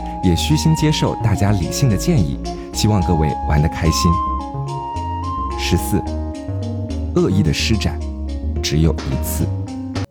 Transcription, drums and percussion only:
0.23 closed hi-hat
0.50 closed hi-hat
0.78 closed hi-hat
1.06 closed hi-hat
1.34 closed hi-hat
1.62 closed hi-hat
1.89 closed hi-hat
2.17 closed hi-hat
2.45 closed hi-hat
2.73 closed hi-hat
3.01 closed hi-hat
3.29 closed hi-hat
3.57 closed hi-hat
3.85 closed hi-hat
4.12 closed hi-hat
4.40 closed hi-hat
4.68 closed hi-hat
4.96 closed hi-hat
5.23 closed hi-hat
5.51 closed hi-hat
5.79 closed hi-hat
6.07 closed hi-hat
6.34 closed hi-hat
6.62 closed hi-hat
6.90 closed hi-hat
7.18 closed hi-hat
7.45 closed hi-hat
7.73 closed hi-hat
8.01 closed hi-hat
8.29 closed hi-hat
8.56 kick
8.84 kick
8.98 snare
9.12 kick, closed hi-hat
9.40 closed hi-hat
9.68 closed hi-hat
9.95 snare, closed hi-hat

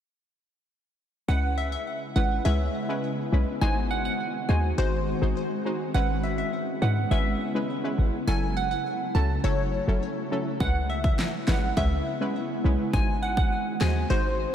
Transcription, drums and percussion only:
10.60 kick
11.04 kick
11.19 snare, clap
11.48 snare, clap
11.77 kick
12.93 kick
13.37 kick
13.81 snare, clap

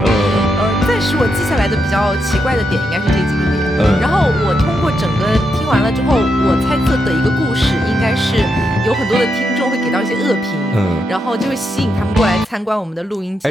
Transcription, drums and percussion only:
0.06 kick, floor tom, crash
0.44 floor tom
0.65 high conga
0.82 kick, snare, low conga
1.02 high conga
1.20 floor tom, mid tom, low conga
1.58 kick
1.77 floor tom
1.96 high conga, low conga
2.33 kick, snare, high conga
2.52 floor tom
2.71 mid tom, low conga
3.08 kick, floor tom
3.46 floor tom
3.66 high conga
3.84 kick, snare, low conga
4.05 high conga
4.21 floor tom, mid tom, low conga
4.59 kick
4.78 floor tom
4.98 high conga, low conga
5.16 mid tom
5.34 kick, snare, mid tom, high conga
5.54 floor tom
5.73 mid tom, low conga
6.10 kick, floor tom
6.49 floor tom
6.68 high conga
6.87 kick, snare, low conga
7.05 high conga
7.24 floor tom, mid tom, low conga
7.62 kick
7.82 floor tom
8.00 high conga, low conga
8.37 kick, snare, high conga
8.57 floor tom
8.76 mid tom, low conga
11.40 snare
11.78 mid tom
11.98 floor tom
12.16 kick, crash

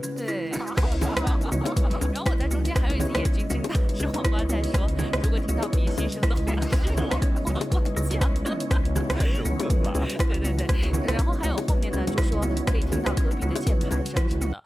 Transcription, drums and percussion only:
0.03 shaker
0.18 shaker
0.28 shaker
0.53 shaker
0.67 shaker
0.77 kick, cross-stick, closed hi-hat, crash, low bongo, shaker
0.92 closed hi-hat
1.01 high bongo, low bongo, low conga, shaker
1.17 cross-stick, closed hi-hat, high conga, shaker
1.27 kick, closed hi-hat, shaker
1.41 low bongo, shaker
1.52 mid tom, shaker
1.65 closed hi-hat, high bongo, low bongo, shaker
1.76 kick, closed hi-hat, mid tom, shaker
1.90 closed hi-hat, high conga
2.01 high bongo, low bongo, shaker
2.16 closed hi-hat, shaker
2.26 kick, cross-stick, closed hi-hat, low bongo, shaker
2.40 closed hi-hat
2.51 mid tom, shaker
2.65 closed hi-hat, low bongo, shaker
2.76 kick, cross-stick, closed hi-hat, shaker
2.90 closed hi-hat, low bongo
3.00 high bongo, low conga, shaker
3.15 cross-stick, closed hi-hat, high conga, shaker
3.25 kick, closed hi-hat, low bongo, shaker
3.39 shaker
3.50 mid tom, low bongo, high conga, shaker
3.64 closed hi-hat, high bongo, shaker
3.75 kick, closed hi-hat, high conga, shaker
3.89 closed hi-hat, low bongo
4.00 high bongo, shaker
4.13 closed hi-hat, low bongo, high conga, shaker
4.24 kick, cross-stick, closed hi-hat, shaker
4.39 closed hi-hat
4.49 mid tom, low bongo, shaker
4.64 closed hi-hat, shaker
4.74 kick, cross-stick, closed hi-hat, low bongo, shaker
4.88 closed hi-hat
4.99 high bongo, low conga, shaker
5.13 cross-stick, closed hi-hat, low bongo, high conga, shaker
5.24 kick, closed hi-hat, shaker
5.37 low bongo, shaker
5.49 mid tom, shaker
5.63 closed hi-hat, high bongo, shaker
5.73 kick, closed hi-hat, mid tom, low bongo, shaker
5.87 closed hi-hat, high conga
5.98 high bongo, low bongo, shaker
6.12 closed hi-hat, shaker
6.23 kick, cross-stick, closed hi-hat, shaker
6.36 closed hi-hat, low bongo
6.48 mid tom, shaker
6.62 closed hi-hat, low bongo, shaker
6.72 kick, cross-stick, closed hi-hat, shaker
6.87 closed hi-hat, shaker
6.97 high bongo, low bongo, low conga, shaker
7.11 cross-stick, closed hi-hat, high conga, shaker
7.22 kick, closed hi-hat, low bongo, shaker
7.36 shaker
7.47 mid tom, high conga, shaker
7.61 closed hi-hat, high bongo, low bongo, shaker
7.71 kick, closed hi-hat, high conga, shaker
7.85 closed hi-hat, low bongo
7.97 high bongo, shaker
8.11 closed hi-hat, high conga, shaker
8.21 kick, cross-stick, closed hi-hat, low bongo, shaker
8.36 closed hi-hat
8.46 mid tom, low bongo, shaker
8.60 closed hi-hat, shaker
8.71 kick, cross-stick, closed hi-hat, low bongo, shaker
8.85 closed hi-hat
8.96 high bongo, low bongo, low conga, shaker
9.09 cross-stick, closed hi-hat, high conga, shaker
9.20 kick, closed hi-hat, shaker
9.34 low bongo, shaker
9.45 mid tom, shaker
9.59 closed hi-hat, high bongo, low bongo, shaker
9.70 kick, closed hi-hat, mid tom, shaker
9.84 closed hi-hat, high conga
9.94 high bongo, low bongo, shaker
10.10 closed hi-hat, shaker
10.19 kick, cross-stick, closed hi-hat, low bongo, shaker
10.34 closed hi-hat
10.45 mid tom, shaker
10.58 closed hi-hat, low bongo, shaker
10.69 kick, cross-stick, closed hi-hat, shaker
10.83 closed hi-hat, low bongo
10.93 high bongo, low conga, shaker
11.08 cross-stick, closed hi-hat, high conga, shaker
11.19 kick, closed hi-hat, low bongo, shaker
11.33 shaker
11.43 mid tom, low bongo, shaker
11.58 closed hi-hat, high bongo, shaker
11.68 kick, closed hi-hat, high conga, shaker
11.83 closed hi-hat, low bongo
11.93 high bongo, shaker
12.07 closed hi-hat, low bongo, high conga, shaker
12.18 kick, cross-stick, closed hi-hat, shaker
12.32 closed hi-hat
12.42 mid tom, low bongo, high conga, shaker
12.57 closed hi-hat, shaker
12.67 kick, cross-stick, closed hi-hat, low bongo, shaker
12.82 closed hi-hat
12.92 high bongo, low conga, shaker
13.06 cross-stick, closed hi-hat, low bongo, high conga, shaker
13.17 kick, closed hi-hat, shaker
13.31 low bongo, shaker
13.42 mid tom, shaker
13.55 closed hi-hat, high bongo, shaker
13.66 kick, closed hi-hat, mid tom, low bongo, shaker
13.81 closed hi-hat, high conga
13.91 high bongo, low bongo, shaker
14.06 closed hi-hat, shaker
14.16 kick, cross-stick, closed hi-hat, shaker
14.31 closed hi-hat, low bongo
14.41 mid tom, shaker

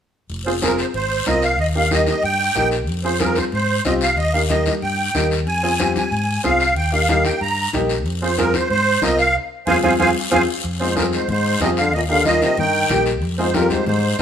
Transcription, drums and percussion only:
0.30 long guiro
0.62 high conga, short guiro
0.78 short guiro
0.94 long guiro
1.26 high conga, short guiro
1.42 short guiro
1.59 long guiro
1.91 high conga, short guiro
2.07 high conga, short guiro
2.23 long guiro
2.55 high conga, short guiro
2.71 short guiro
2.87 long guiro
3.20 high conga, short guiro
3.35 high conga, short guiro
3.52 long guiro
3.85 high conga, short guiro
4.01 short guiro
4.17 long guiro
4.50 high conga, short guiro
4.66 high conga, short guiro
4.82 long guiro
5.15 high conga, short guiro
5.31 short guiro
5.47 long guiro
5.80 high conga, short guiro
5.96 high conga, short guiro
6.12 long guiro
6.44 high conga, short guiro
6.60 short guiro
6.76 long guiro
7.09 high conga, short guiro
7.25 high conga, short guiro
7.41 long guiro
7.73 high conga, short guiro
7.89 short guiro
8.06 long guiro
8.38 high conga, short guiro
8.54 high conga, short guiro
8.70 long guiro
9.02 high conga, short guiro
9.19 short guiro
9.67 high conga, long guiro
9.83 high conga, long guiro
10.00 high conga, long guiro
10.32 high conga, long guiro
10.64 long guiro
10.97 high conga, short guiro
11.13 short guiro
11.28 low conga, long guiro
11.60 high conga, short guiro
11.77 short guiro
11.93 long guiro
12.25 high conga, short guiro
12.42 high conga, short guiro
12.58 low conga, long guiro
12.90 high conga, low conga, short guiro
13.06 short guiro
13.22 long guiro
13.54 high conga, short guiro
13.70 high conga, short guiro
13.86 low conga, long guiro

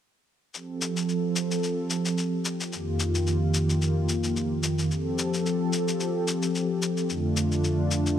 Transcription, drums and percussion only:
0.54 shaker
0.82 shaker
0.96 shaker
1.09 shaker
1.36 shaker
1.51 shaker
1.63 shaker
1.90 shaker
2.05 shaker
2.18 shaker
2.45 shaker
2.60 shaker
2.73 shaker
3.00 shaker
3.15 shaker
3.27 shaker
3.54 shaker
3.69 shaker
3.82 shaker
4.09 shaker
4.24 shaker
4.36 shaker
4.63 shaker
4.78 shaker
4.91 shaker
5.18 shaker
5.34 shaker
5.46 shaker
5.73 shaker
5.88 shaker
6.00 shaker
6.28 shaker
6.42 shaker
6.55 shaker
6.82 shaker
6.97 shaker
7.09 shaker
7.37 shaker
7.52 shaker
7.64 shaker
7.91 shaker
8.06 shaker

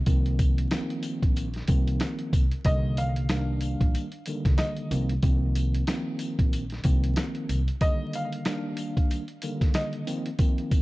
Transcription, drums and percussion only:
0.06 kick, closed hi-hat, sleigh bells
0.26 closed hi-hat
0.39 kick, closed hi-hat, sleigh bells
0.58 closed hi-hat
0.71 snare, closed hi-hat, sleigh bells
0.90 closed hi-hat
1.03 closed hi-hat, sleigh bells
1.23 kick, closed hi-hat
1.36 closed hi-hat, sleigh bells
1.54 snare, closed hi-hat
1.68 kick, closed hi-hat, sleigh bells
1.88 closed hi-hat
2.00 snare, closed hi-hat, sleigh bells
2.19 closed hi-hat
2.33 kick, closed hi-hat, sleigh bells
2.51 closed hi-hat
2.65 kick, closed hi-hat, sleigh bells
2.97 closed hi-hat, sleigh bells
3.16 closed hi-hat
3.29 snare, closed hi-hat, sleigh bells
3.61 closed hi-hat, sleigh bells
3.81 kick, closed hi-hat
3.94 closed hi-hat, sleigh bells
4.12 closed hi-hat
4.26 closed hi-hat, sleigh bells
4.45 kick, snare, closed hi-hat
4.58 snare, closed hi-hat, sleigh bells
4.77 closed hi-hat
4.91 closed hi-hat, sleigh bells
5.09 closed hi-hat
5.23 kick, closed hi-hat, sleigh bells
5.55 closed hi-hat, sleigh bells
5.74 closed hi-hat
5.87 snare, closed hi-hat, sleigh bells
6.19 closed hi-hat, sleigh bells
6.39 kick, closed hi-hat
6.53 closed hi-hat, sleigh bells
6.70 snare, closed hi-hat
6.84 kick, closed hi-hat, sleigh bells
7.04 closed hi-hat
7.16 snare, closed hi-hat, sleigh bells
7.35 closed hi-hat
7.49 closed hi-hat, sleigh bells
7.68 closed hi-hat
7.81 kick, closed hi-hat, sleigh bells
8.13 closed hi-hat, sleigh bells
8.32 closed hi-hat
8.45 snare, closed hi-hat, sleigh bells
8.77 closed hi-hat, sleigh bells
8.97 kick, closed hi-hat
9.11 closed hi-hat, sleigh bells
9.28 closed hi-hat
9.42 closed hi-hat, sleigh bells
9.61 kick, snare, closed hi-hat
9.74 snare, closed hi-hat, sleigh bells
9.93 closed hi-hat
10.07 closed hi-hat, sleigh bells
10.26 closed hi-hat
10.39 kick, closed hi-hat, sleigh bells
10.58 closed hi-hat
10.71 kick, closed hi-hat, sleigh bells

